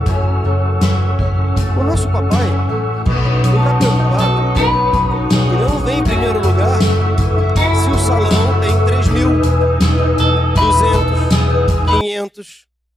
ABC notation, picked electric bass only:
X:1
M:4/4
L:1/8
Q:1/4=80
K:F#dor
V:1 name="Picked electric bass" clef=bass
F,,, F,,, F,,, F,,, F,,, F,,, F,,, A,,, | B,,, B,,, B,,, B,,, B,,, B,,, B,,, B,,, | F,,, F,,, F,,, F,,, F,,, F,,, F,,, F,,, | E,,, E,,, E,,, E,,, E,,, E,,, E,,, E,,, |]